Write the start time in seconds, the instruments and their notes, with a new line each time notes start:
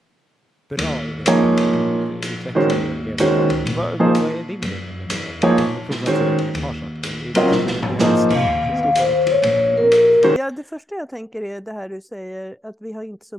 0.77 upright bass D#2, ride
1.26 grand piano F3 A#3 D#4 G#4 C#5, hi-hat pedal, ride
1.42 upright bass F2
1.57 upright bass C#2, ride
1.73 upright bass A#1
2.22 hi-hat pedal, ride
2.55 grand piano D#3 G#3 C#4 F#4 C5
2.70 upright bass D#2, ride
3.18 grand piano D#3 G#3 C#4 F#4 C5, hi-hat pedal, ride
3.49 upright bass C#2, ride
3.66 upright bass A#2, ride
4.00 grand piano F3 A#3 D#4 G#4 C5
4.15 hi-hat pedal, ride
4.62 upright bass F#2, ride
5.10 upright bass E2, hi-hat pedal, ride
5.42 grand piano F3 A#3 D#4 G#4 C#5, ride
5.57 upright bass A#2, ride
5.91 snare
6.06 grand piano D#3 G#3 C#4 F#4 C5, hi-hat pedal, ride
6.38 ride
6.54 upright bass D#2, ride
7.03 hi-hat pedal, ride
7.34 upright bass C#2, grand piano F#3 C4 F4 A#4 D#5, ride
7.50 upright bass A#1, snare
7.67 snare
7.83 floor tom
7.99 grand piano F3 A#3 D#4 G#4 C5, vibraphone D#5, snare, hi-hat pedal
8.30 kick, crash
8.35 vibraphone F5
8.46 upright bass D#2
8.83 vibraphone F5
8.95 vibraphone C5, hi-hat pedal, ride
9.27 ride
9.31 vibraphone C#5
9.42 upright bass A#1, ride
9.77 vibraphone A#4
9.92 hi-hat pedal, ride
10.22 grand piano D#3 G#3 C#4 F#4 C5, vibraphone C#5, muted upright bass stroke, ride